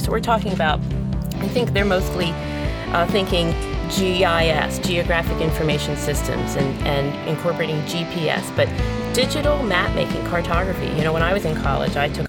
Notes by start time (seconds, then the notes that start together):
0.03 C2 C3 E3 G3, kick, open hi-hat
0.25 C2 C3 E3 G3
0.47 C2 C3 E3 G3, snare, open hi-hat
0.69 C2 C3 E3 G3, kick
0.81 snare
0.91 C2 C3 E3 G3, kick, open hi-hat
1.12 C3 E3 G3, kick
1.33 C2 C3 E3 G3 C4, high tom
1.47 snare
1.55 C3 E3 G3, snare
1.67 floor tom
1.76 D2 D3 A3 D4 F#4, kick, crash
1.99 D2 D3 A3 D4 F#4, kick
2.20 D2 D3 A3 D4 F#4, snare, open hi-hat
2.42 D2 D3 A3 D4 F#4
2.64 A1 A2 E3 A3 C#4 E4, kick, open hi-hat
2.85 A1 A2 E3 A3 C#4 E4 F#4
3.07 A1 A2 E3 A3 C#4 E4 F#4, snare, open hi-hat
3.28 A1 A2 E3 A3 C#4 E4, kick
3.33 G4
3.50 G1 G2 D3 G3 B3 D4 G4, kick, open hi-hat
3.72 G2 D3 G3 B3 D4 G4, kick
3.77 E4
3.95 G1 G2 D3 G3 B3 D4 G4, snare, open hi-hat
4.16 G1 G2 D3 G3 B3 D4 G4
4.21 D4
4.38 C2 C3 E3 G3 C4 G4, kick, open hi-hat
4.45 C4
4.60 C3 E3 G3 C4 G4
4.82 C2 C3 E3 G3 C4 G4, snare, open hi-hat
5.03 C2 C3 E3 G3 C4 G4, kick
5.26 D2 D3 A3 D4 F#4 A4, kick, open hi-hat
5.48 D2 D3 A3 D4 F#4, kick
5.70 D2 D3 A3 D4 F#4, snare, open hi-hat
5.92 B1 D3 A3 D4 F#4
6.13 A1 A2 E3 A3 C#4 E4 A4, kick, open hi-hat
6.17 E4
6.35 A1 A2 E3 A3 C#4 F#4 A4
6.57 A1 A2 E3 A3 C#4 F#4 A4, snare, open hi-hat
6.80 A1 A2 E3 A3 C#4 E4 A4, kick
7.02 G2 D3 G3 A3 B3 D4 G4
7.24 G2 D3 G3 B3 D4 G4
7.45 G2 D3 G3 B3 D4 G4
7.67 G2 D3 G3 B3 D4 G4
7.88 C3 E3 G3 C4 E4 G4
8.11 C3 E3 G3 C4 E4 G4
8.33 C3 E3 G3 E4 G4, snare
8.37 C4
8.56 C3 E3 G3 C4 E4 G4, mid tom
8.67 floor tom
8.77 A1 A2 A3 B3 C#4 E4 A4, kick, crash
8.81 E3 A3
8.99 A1 A3
9.22 A1 C#4, snare, open hi-hat
9.43 A1 E4 F#4, kick
9.66 A1 A3 E4, open hi-hat
9.85 A1 C#4 E4, kick
10.09 A1 E3, snare, open hi-hat
10.30 E1 A3 C#4
10.50 F1 F2 A3 B3 F4 A4, kick, open hi-hat
10.55 C3 F3
10.75 C2 A3
10.96 F1 A3 C4, snare, open hi-hat
11.19 F4, kick
11.40 F1 A3, open hi-hat
11.62 C4, kick
11.85 F1 F3, snare, open hi-hat
12.09 C#2 A3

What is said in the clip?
So we're talking about, I think they're mostly uh, thinking GIS, Geographic Information Systems, and, and incorporating GPS, but digital map making, cartography. You know, when I was in college, I took